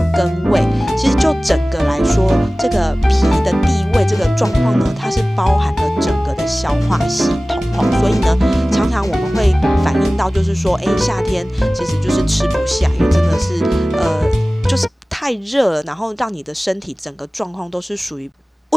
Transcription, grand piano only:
0.00 0.42 E5 medium
0.14 0.55 F4 medium
0.14 0.54 F5 loud
0.44 0.85 A2 medium
0.44 0.85 G3 medium
0.44 0.85 B3 medium
0.44 0.85 C4 medium
0.44 0.85 D4 medium
0.55 0.80 G4 medium
0.55 0.79 G5 medium
0.81 0.87 G#5 medium
0.87 1.17 A4 medium
0.87 1.19 A5 medium
1.06 1.16 G3 medium
1.06 1.17 B3 medium
1.06 1.17 C4 medium
1.06 1.17 D4 medium
1.18 1.48 G4 medium
1.18 1.49 G5 medium
1.49 1.79 E4 medium
1.49 1.80 E5 medium
1.80 2.09 D4 medium
1.80 2.08 D5 medium
1.98 2.09 F3 medium
1.98 2.09 A3 medium
1.98 2.09 C4 medium
1.98 2.10 E4 medium
2.09 2.29 F4 medium
2.09 2.55 F5 medium
2.30 2.40 G#3 medium
2.30 2.40 B3 medium
2.30 2.40 D4 medium
2.30 2.40 F4 medium
2.59 3.00 F4 medium
2.59 3.03 F5 medium
3.04 3.32 G4 medium
3.04 3.31 G5 medium
3.22 3.32 G3 medium
3.22 3.32 B3 medium
3.22 3.32 D4 medium
3.22 3.32 E4 medium
3.31 3.62 A4 medium
3.31 3.60 A5 loud
3.52 3.62 G3 medium
3.52 3.62 B3 medium
3.52 3.62 D4 medium
3.52 3.62 G4 medium
3.63 3.92 G4 medium
3.63 3.92 G5 medium
3.93 4.23 G4 medium
3.93 4.22 G5 medium
4.23 4.54 E4 medium
4.23 4.52 E5 medium
4.53 4.73 E4 medium
4.53 5.00 E5 medium
4.74 4.85 G3 medium
4.74 4.85 B3 medium
4.74 4.85 C#4 medium
4.74 4.85 E4 medium
5.03 5.44 G4 medium
5.03 5.43 G5 medium
5.46 5.76 G#4 medium
5.46 5.75 G#5 medium
5.77 6.07 A4 medium
5.77 6.09 A5 medium
5.96 6.07 F#3 medium
5.96 6.07 G#3 medium
5.96 6.08 C#4 medium
5.96 6.07 E4 medium
6.07 6.37 G#4 medium
6.07 6.39 G#5 medium
6.38 6.68 E4 medium
6.38 6.67 E5 medium
6.69 6.99 D4 medium
6.69 7.00 D5 medium
7.00 7.47 F4 medium
7.00 7.48 F5 medium
7.19 7.30 F3 medium
7.19 7.29 G#3 medium
7.19 7.30 C4 medium
7.19 7.30 D4 medium
7.50 7.90 F4 medium
7.50 7.93 F5 medium
7.81 8.20 G3 medium
7.81 8.20 B3 medium
7.81 8.21 C4 medium
7.81 8.21 E4 medium
7.93 8.21 G4 medium
7.93 8.23 G5 medium
8.23 8.29 A4 medium
8.23 8.28 A5 loud
8.40 8.69 G3 medium
8.40 8.69 B3 medium
8.40 8.69 C4 medium
8.40 8.70 E4 medium
8.40 9.16 E5 medium
8.72 8.82 G3 medium
8.72 8.82 B3 medium
8.72 8.82 C4 medium
8.72 8.83 E4 medium
9.13 9.52 F#4 medium
9.13 9.55 F#5 medium
9.53 9.62 G5 medium
9.63 9.91 G#3 medium
9.63 9.92 C4 medium
9.63 9.92 D4 medium
9.63 9.92 G4 medium
9.63 10.21 G#4 medium
9.63 10.20 G#5 medium
9.94 10.04 G#3 medium
9.94 10.04 C4 medium
9.94 10.04 D4 medium
9.94 10.05 G4 medium
10.86 10.96 G3 medium
10.86 10.96 A3 medium
10.86 10.96 D4 medium
10.86 10.96 F#4 medium
10.86 10.97 D5 medium
11.01 11.17 B4 medium
11.18 11.56 A4 medium
11.62 11.78 C5 medium
11.79 12.06 B4 medium
12.08 12.18 F#3 medium
12.08 12.18 C4 medium
12.08 12.18 D4 medium
12.08 12.19 D#4 medium
12.40 12.50 D5 medium
12.54 12.70 C5 medium
12.71 13.09 A4 medium
13.00 13.10 F#3 medium
13.00 13.10 A3 medium
13.00 13.10 B3 medium
13.00 13.10 D4 medium
13.15 13.31 D5 loud
13.33 13.59 B4 medium
13.60 14.00 F#3 medium
13.60 14.00 A3 medium
13.60 14.00 B3 medium
13.60 14.00 E4 medium
13.94 14.03 D5 medium
14.06 14.22 B4 medium
14.22 14.61 A4 medium
14.65 14.82 B4 medium
14.83 14.88 A#4 medium

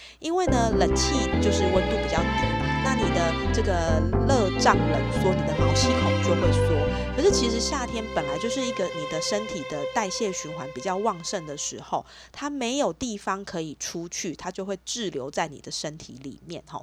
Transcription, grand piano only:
0.47 1.10 C3 medium
0.47 0.61 G3 medium
0.47 0.61 C4 medium
0.47 0.61 E4 medium
0.47 0.61 C5 medium
0.71 0.92 G3 medium
0.71 0.92 C4 medium
0.71 0.93 E4 medium
0.71 0.93 G4 medium
1.14 1.32 G3 medium
1.14 1.32 C4 medium
1.14 1.31 E4 medium
1.14 1.33 C5 medium
1.32 1.96 E3 medium
1.32 2.03 G#3 medium
1.32 2.03 D4 medium
1.32 2.03 E4 medium
1.32 1.39 A#4 medium
1.38 2.06 B4 medium
2.17 2.80 C3 medium
2.17 2.31 A3 medium
2.17 2.31 C4 medium
2.17 2.31 E4 medium
2.17 2.31 C5 medium
2.42 2.63 A3 medium
2.42 2.63 C4 medium
2.42 2.63 E4 medium
2.42 2.63 C5 medium
2.83 3.02 A3 medium
2.83 3.00 C4 medium
2.83 3.02 E4 medium
2.83 3.03 C5 medium
3.02 3.65 C3 medium
3.02 3.73 G3 medium
3.02 3.73 C4 medium
3.02 3.08 D4 soft
3.02 3.73 A#4 medium
3.08 3.76 E4 medium
3.87 4.01 A3 medium
3.87 4.01 C4 medium
3.87 4.01 F4 medium
3.87 4.01 C5 medium
4.12 4.33 A3 medium
4.12 4.33 C4 medium
4.12 4.34 F4 medium
4.12 4.34 G4 medium
4.55 4.73 A3 medium
4.55 4.72 C4 medium
4.55 4.73 F4 medium
4.55 4.74 B4 medium
4.73 5.37 A#2 medium
4.73 5.44 G#3 medium
4.73 5.44 C4 medium
4.73 5.44 D4 medium
4.73 4.79 G#4 medium
4.79 5.47 A#4 medium
5.58 6.22 G2 medium
5.58 5.72 G3 medium
5.58 5.72 C4 medium
5.58 5.72 E4 medium
5.58 5.72 C5 medium
5.82 6.04 G3 medium
5.82 6.04 C4 medium
5.82 6.04 E4 medium
5.82 6.04 G4 medium
6.25 6.41 G3 medium
6.25 6.44 C4 medium
6.25 6.44 E4 medium
6.25 6.44 G4 medium
6.43 7.07 G2 medium
6.43 7.15 G3 medium
6.43 7.15 B3 medium
6.43 7.15 D4 medium
6.43 7.15 B4 medium
7.28 12.19 C2 medium
7.28 12.17 G3 medium
7.28 12.18 C4 medium
7.28 12.19 E4 medium
7.32 12.20 C5 medium

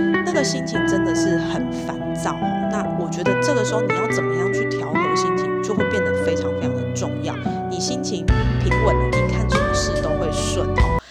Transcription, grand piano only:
0.00 0.71 E2 soft
0.00 0.33 E3 soft
0.00 1.54 G3 soft
0.00 0.70 B3 soft
0.33 1.14 E3 soft
0.74 3.22 B1 soft
1.16 1.99 E3 soft
1.58 3.22 B3 soft
2.00 2.83 E3 soft
2.42 3.23 G3 soft
2.42 2.62 G5 medium
2.63 2.83 E5 medium
2.85 3.25 E3 soft
2.85 3.23 E5 medium
3.26 4.08 B2 soft
3.68 4.51 D4 soft
4.09 5.73 B2 soft
4.52 5.35 D4 soft
4.93 6.57 F#3 soft
5.36 6.19 D4 soft
5.77 8.25 F#2 soft
6.20 7.03 D4 soft
6.62 8.25 B2 soft
7.04 7.86 D4 soft
7.46 8.27 F#3 soft
7.46 7.84 F#5 medium
7.88 8.28 D4 soft
7.88 8.26 D5 medium
8.28 10.76 B2 soft
8.50 9.52 F#3 soft
8.71 9.10 D4 soft
8.92 9.32 F#4 soft
9.12 9.93 D4 soft
9.33 9.73 F#4 soft
9.53 10.75 F#3 medium
9.75 10.14 F#4 soft
9.95 10.35 D4 soft
10.16 10.56 F#4 medium
10.37 10.78 D4 soft
10.58 10.78 F#4 soft
10.79 10.99 E3 soft

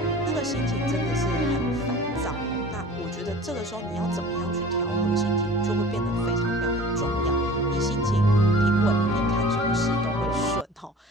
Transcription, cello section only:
0.01 0.27 F4 medium
0.28 0.36 D#4 medium
0.36 0.53 C#4 medium
0.53 0.80 C4 medium
0.80 0.89 C#4 medium
0.89 1.07 D#4 medium
1.07 1.33 F4 medium
1.34 1.43 D#4 medium
1.43 1.60 C#4 medium
1.60 1.86 B3 medium
1.88 1.96 C4 medium
1.96 2.14 D4 medium
2.14 2.22 E4 medium
2.33 2.51 C4 medium
2.51 2.58 G3 soft
2.70 3.61 F3 soft
3.81 4.28 F2 soft
4.35 4.81 F2 soft
4.87 5.34 G#2 soft
5.40 5.87 G#2 soft
5.93 6.39 A#2 soft
6.45 6.92 A#2 soft
6.98 7.44 C#3 soft
7.50 7.96 C#3 soft
8.02 8.48 G#2 medium
8.54 9.00 G#2 medium
9.06 9.53 A#2 medium
9.59 10.06 A#2 medium
10.13 10.61 B2 medium

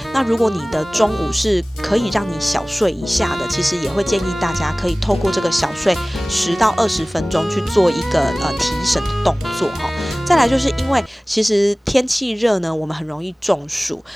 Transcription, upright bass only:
0.01 0.68 F2 medium
0.71 1.04 E2 medium
1.06 1.94 C2 medium
1.97 2.10 C2 medium
2.11 3.11 A#1 medium
3.15 3.36 D#2 medium
3.37 muted upright bass stroke soft
3.50 3.70 C#2 loud
3.72 muted upright bass stroke soft
3.85 4.19 B1 medium
4.20 4.54 A#1 medium
4.54 4.88 F#1 loud
4.88 5.23 G#1 medium
5.23 5.58 D#2 medium
5.58 5.79 F2 medium
5.80 muted upright bass stroke soft
5.93 6.26 C#2 medium
6.27 6.61 D#2 medium
6.61 6.95 F2 medium
6.96 7.30 F#2 medium
7.31 7.65 G#2 medium
7.65 8.00 D#2 medium
8.01 8.35 C#2 medium
8.35 8.70 B1 medium
8.70 9.04 A#1 medium
9.05 9.39 G#1 medium
9.40 9.74 B1 medium
9.75 10.09 D#2 loud
10.09 10.43 C#2 medium
10.44 10.78 C2 medium
10.78 11.06 E2 loud

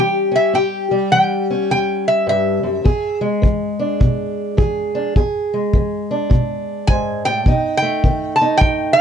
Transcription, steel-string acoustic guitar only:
0.00 0.50 E3 medium
0.00 0.90 G3 medium
0.00 0.30 C#4 soft
0.00 0.52 G4 medium
0.32 0.51 C#4 medium
0.53 1.07 A2 medium
0.53 2.82 G4 medium
0.91 2.85 G3 medium
1.12 1.65 E3 medium
1.50 2.84 C#4 medium
1.71 2.24 E2 medium
2.27 2.63 G2 medium
2.63 2.84 F#2 medium
2.84 3.38 E2 medium
2.84 4.56 G#4 medium
3.21 5.13 G#3 medium
3.42 3.96 E3 medium
3.79 4.94 D4 medium
4.00 4.54 B2 medium
4.57 5.11 E3 medium
4.57 5.13 G#4 medium
4.95 5.13 D4 medium
5.16 5.69 E2 medium
5.16 7.44 G#4 medium
5.54 7.44 G#3 medium
5.75 6.27 E3 medium
6.11 7.44 D4 soft
6.30 6.83 B2 medium
6.89 7.24 G#2 medium
7.26 7.46 A2 medium
7.47 7.99 B2 medium
7.47 8.40 D#4 medium
7.82 9.00 A3 medium
8.05 8.57 D#3 medium
8.41 9.00 D#4 medium
8.62 9.00 F#2 medium

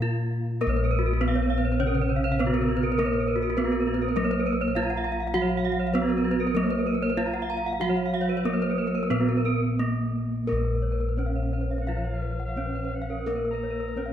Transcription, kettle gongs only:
0.00 1.17 A#2 medium
0.00 0.10 B3 soft
0.62 2.35 A#4 medium
0.67 4.15 A#1 loud
1.21 1.29 B3 soft
2.39 2.47 B3 soft
2.98 4.71 A#4 medium
3.58 3.66 B3 soft
4.16 5.90 F#3 medium
4.75 4.83 B3 soft
5.34 7.13 F#4 medium
5.94 6.02 B3 soft
6.55 8.41 F#3 medium
7.17 7.25 B3 soft
7.80 9.74 F#4 medium
8.45 8.53 B3 medium
9.11 11.13 A#2 medium
9.79 9.87 B3 soft
10.47 12.53 A#4 medium
10.52 14.12 A#1 medium
11.17 11.25 B3 soft
12.56 12.64 B3 soft
13.26 14.12 A#4 medium
13.96 14.04 B3 soft

